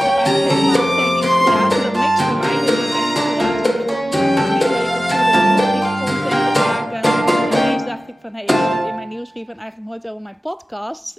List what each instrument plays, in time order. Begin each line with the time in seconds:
Already playing: violin G5
0.01 upright bass D#2, cuban tres C#4, high conga, maracas
0.25 upright bass F2, steel-string acoustic guitar D#3 G3 C#4 G4, violin A#5, high conga, maracas
0.49 steel-string acoustic guitar G3 C#4 G4, cuban tres A4, high conga, maracas
0.73 steel-string acoustic guitar C3 A3 C4 F4, violin D6, cowbell, high conga, maracas
0.99 high conga, maracas
1.22 violin C6, cowbell, high conga, maracas
1.46 upright bass G2, steel-string acoustic guitar E3 A3 C4 F4, cuban tres A#3, high conga, low conga, maracas
1.70 cuban tres D4, violin A#5, muted steel-string acoustic guitar stroke, cowbell, high conga, maracas
1.94 cuban tres F4, violin A5, high conga, maracas
2.18 upright bass A#1, steel-string acoustic guitar D3 F3 A#3 D4 G4, violin G5, cowbell, high conga, maracas
2.42 cuban tres A#3, steel-string acoustic guitar A#3 D4 G4, violin A#5, cowbell, high conga, maracas
2.67 steel-string acoustic guitar D3 A3 D4 F4, cuban tres A#3, cowbell, high conga, maracas
2.92 cuban tres F4, high conga, maracas
3.16 cuban tres D4, cowbell, high conga, maracas
3.40 upright bass D#2, steel-string acoustic guitar A3 D4 F4, cuban tres A#3, high conga, maracas
3.64 muted steel-string acoustic guitar stroke, cowbell, high conga, maracas
3.88 cuban tres C#4, high conga, maracas
4.12 upright bass F2, steel-string acoustic guitar D#3 G3 C#4 G4, violin G5, cowbell, high conga, maracas
4.36 steel-string acoustic guitar G3 C#4 G4, cuban tres A4, cowbell, high conga, maracas
4.61 steel-string acoustic guitar C3 A3 C4 F4, violin F5, cowbell, maracas
4.85 high conga, maracas
5.09 violin A5, cowbell, high conga, maracas
5.33 upright bass G2, steel-string acoustic guitar E3 A3 C4 F4, cuban tres A#3, high conga, low conga, maracas
5.57 cuban tres D4, violin G5, muted steel-string acoustic guitar stroke, cowbell, high conga, low conga, maracas
5.82 cuban tres F4, violin F5, high conga, maracas
6.06 upright bass A#1, steel-string acoustic guitar D3 F3 A#3 D4 G4, cowbell, high conga, maracas
6.31 cuban tres A#3, steel-string acoustic guitar A#3 D4 G4, violin G5, cowbell, high conga, maracas
6.55 upright bass A#1, steel-string acoustic guitar A3 A#3 D4, cuban tres A#3 D4 F4, violin F5, cowbell, high conga, maracas
7.03 upright bass A#1, steel-string acoustic guitar A3 A#3 D4, cuban tres A#3 D4 F4, violin F5, cowbell, high conga, maracas
7.27 upright bass A#1, steel-string acoustic guitar A3 A#3 D4, cuban tres A#3 D4 F4, violin F5, cowbell, high conga, maracas
7.51 upright bass D#2, cuban tres A#3 C#4 D#4, steel-string acoustic guitar A#3 C#4 D#4, violin G5, cowbell, high conga, maracas
8.48 upright bass F1, steel-string acoustic guitar F2 C3 E3 A3 C4 F4, cuban tres F4 C5 E5, violin A5, low bongo, low conga, maracas